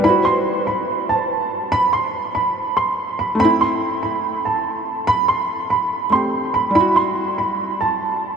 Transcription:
X:1
M:4/4
L:1/8
Q:1/4=143
K:Em
V:1 name="Grand piano"
b c'2 b2 a3 | b c'2 b2 c'2 b | b c'2 b2 a3 | b c'2 b2 c'2 b |
b c'2 b2 a3 |]
V:2 name="Felt piano"
[G,EF]8- | [G,EF]8 | [A,CE]8- | [A,CE]4- [A,CE] [A,CG]3 |
[G,EF]8 |]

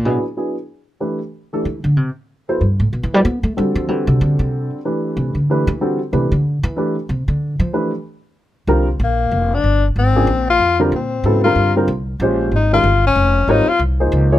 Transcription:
X:1
M:3/4
L:1/8
Q:"Swing" 1/4=188
K:Fblyd
V:1 name="Tenor saxophone"
z6 | [K:Ador] z6 | z6 | z6 |
z6 | z6 | z6 | z6 |
z6 | [K:Cphr] z2 B,3 =D- | =D z C3 F- | F z C3 F- |
F z4 z | E F2 D3 | E F z4 |]
V:2 name="Upright piano"
[G,=B,=D=E^G] z [_G,B,DE^G] z3 | [K:Ador] [E,A,DGB] z2 [E,A,DGA] z2 | z3 [F,B,EAc] z2 | z [F,B,EAc] z2 [D,G,CFA]2 |
[D,G,CFA]4- [D,G,CFA] z | [E,A,DGB]3 z [E,A,DGB] z | [D,G,CFA] z [E,A,DGB] z3 | [E,A,DGB] z4 z |
[E,A,DGB] z4 z | [K:Cphr] [=D,G,CFB] z4 z | z3 [D,F,B,=DA] z2 | z [=D,G,CFB] z2 [_D,^F,=B,=E=A] [=D,G,C=F_B]- |
[=D,G,CFB] [D,G,CFB] z2 [F,A,_DGc]2 | z [E,A,DGB] z4 | [G,CFBd] z2 [F,B,EAc]2 [F,B,EAd] |]
V:3 name="Upright bass" clef=bass
=B,, z4 z | [K:Ador] z4 E, D, | C, z3 G,, A,, | (3B,, E, G, B, A, G, =F, |
E, C, D, C,2 z | z2 C, D,2 E,- | E, z C, D,2 E,- | E, z C, D,2 =F,- |
=F, z4 z | [K:Cphr] C,,2 B,,,2 F,,,2 | G,,,2 A,,,2 B,,,2 | F,,2 B,,2 A,,2 |
G,,2 C,,2 B,,,2 | A,,,2 G,,,2 F,,,2 | A,,, z C,,2 D,,2 |]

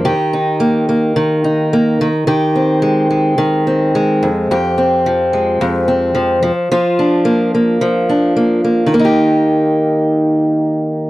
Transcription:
X:1
M:4/4
L:1/8
Q:"Swing 16ths" 1/4=108
K:Eb
V:1 name="Steel-string acoustic guitar"
[E,G] E B, B, E, E B, E, | [E,G] C A, A, E, C A, F,, | [F,,G] C F, A, F,, C F, F, | [F,F] D B, B, F, D B, B, |
[E,B,EG]8 |]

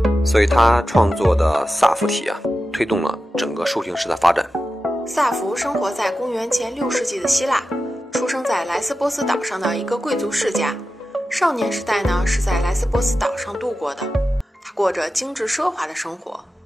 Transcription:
X:1
M:4/4
L:1/16
Q:"Swing 16ths" 1/4=100
K:F#m
V:1 name="Synth pluck"
B2 z c z2 d e c z e z c3 z | c z2 A2 z B2 c z e z3 f z | e z2 f z e d z c z2 B z2 B z | c z2 A2 z B2 c z A z3 A z |
c z2 B z A B z3 c z2 c z G | B z2 A z2 B z c z A z3 c z |]
V:2 name="Synth stab"
[G,CEG]3 [G,CEG]3 [G,CEG]2 z4 z [G,CEG] z2 | [A,CFA]3 [A,CFA]3 [A,CFA]2 z6 [A,CFA]2 | [B,EFG]3 [B,EFG]3 [B,EFG]2 z4 z [B,EFG] z2 | [B,CEA]3 [B,CEA]3 [B,CEA]2 z4 z [B,CEA] z2 |
[G,CEG]3 [G,CEG]3 [G,CEG]2 z4 z [G,CEG] z2 | [A,CFA]3 [A,CFA]3 [A,CFA]2 z4 z [A,CFA] z2 |]
V:3 name="808-style bass" clef=bass
C,,4- C,, z E,, z C,,2 z6 | z16 | z16 | z16 |
z16 | F,,,6 F,,,2 z6 F,,,2 |]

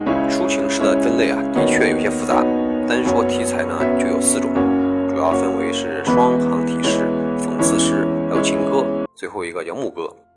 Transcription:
X:1
M:4/4
L:1/8
Q:1/4=80
K:F#mix
V:1 name="Grand piano"
[G,CEc] z [G,CEc] z [B,DFc] z [B,DFc] z | [B,CFc] z [B,CFe] z [A,CFc] z [A,CFc] z | [G,B,EB] z [G,B,Ec] z [G,CEc] z [G,CEc] z |]
V:2 name="Grand piano" clef=bass
[C,,C,]4 [D,,D,]4 | [F,,,F,,]4 [F,,,F,,]4 | [E,,E,]4 [E,,E,]4 |]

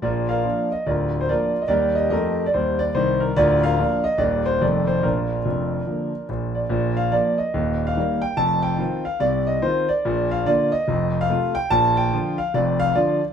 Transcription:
X:1
M:4/4
L:1/16
Q:"Swing" 1/4=144
K:Bb
V:1 name="Grand piano"
[FBd]2 [Bdf]4 e2 [FBd]3 c [FBd]3 e | [GBd]2 e2 [GBe]3 d c2 d2 c2 B2 | [FBd]2 [Bdf]4 e2 d2 c2 d2 c2 | [DFB]12 z2 d2- |
d2 f2 d2 e4- e f3 g2 | a2 g4 f2 d2 e2 c2 d2- | d2 f2 d2 e4- e f3 g2 | a2 g4 f2 d2 f2 d2 z2 |]
V:2 name="Grand piano" clef=bass
[B,,,B,,]4 [F,B,D]4 [D,,,D,,]4 [F,B,D]4 | [E,,G,]4 [F,,A,]4 [E,,G,]4 [C,,E,]4 | [D,,,D,,]4 [F,B,D]4 [E,,,E,,G,B,]4 [F,,,F,,E,F,A,]4 | [B,,,B,,]4 [F,,,F,,]4 [D,F,B,]4 [B,,,B,,]4 |
[B,,,B,,]4 [F,B,]4 [E,,,E,,]4 [E,G,B,]4 | [F,,,F,,]4 [E,CF]4 [C,,C,]4 [E,CF]4 | [B,,,B,,]4 [D,B,F]4 [F,,,F,,]4 [C,A,F]4 | [B,,,B,,]4 [D,F,F]4 [F,,,F,,]4 [D,F,F]4 |]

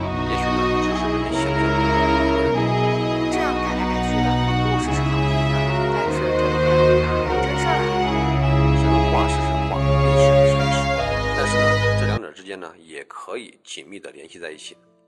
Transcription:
X:1
M:6/8
L:1/8
Q:3/8=50
K:C#dor
V:1 name="Violin section"
d3 c3 | d3 f3 | e3 _e3 | f3 e3 |
^e3 g b g |]
V:2 name="Violin section"
F2 G A3 | G2 F D2 F | G2 A =c3 | A2 G G3 |
c2 ^e d3 |]
V:3 name="Viola section"
D2 E E3 | E2 D B,2 D | E2 F _G3 | F2 E E3 |
G2 c B3 |]
V:4 name="Cello section" clef=bass
B,,3 C,3 | B,,6 | C,3 _E,3 | C,6 |
C,3 G,,3 |]
V:5 name="Double bass section" clef=bass
B,,,3 C,,3 | B,,,6 | C,,3 _E,,3 | C,,6 |
C,,3 G,,,3 |]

